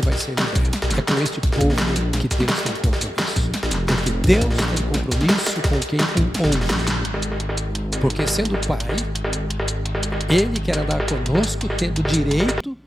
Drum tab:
HH |x-x-x-x-x-x-x-x-|x-x-x-x-x-xxx-xx|x-x-x-x-x-x-x-x-|x-x-x-x-x-xxx-xx|
SH |--x---xx--x--xx-|--x---x---x--xx-|--x---x---x--xx-|--x---x---x--xx-|
SD |-o--ooo-ooo-oo--|-o-oooo-o-ooooo-|-o--ooo-ooo-oo--|-o-oooo-o-ooooo-|
BD |o-----o---------|o-o-------o-----|o-----o---------|o-o-------o-----|

HH |x-x-x-x-x-x-x-x-|x-x-x-x-x-xxx-xx|x-x-x-x-x-x-x-x-|x-x-x-x-x-xxx-xx|
SH |--x---x---x--xx-|--x---x---x---x-|--x---x---x---x-|--x---x---x---x-|
SD |oo--ooo-ooooooo-|-o-o-o----o--oo-|-o---o---o---o--|-o-o-o----o--oo-|
BD |o-----o---------|----------------|----------------|----------------|

HH |x-x-x-x-x-x-x-x-|
SH |--x---x---x---x-|
SD |-o---o---o---oo-|
BD |----------------|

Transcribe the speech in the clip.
vai ser liberto. É com este povo que Deus tem compromisso, porque Deus tem compromisso com quem o ouve. Porque sendo Pai, Ele quer andar conosco, tendo direito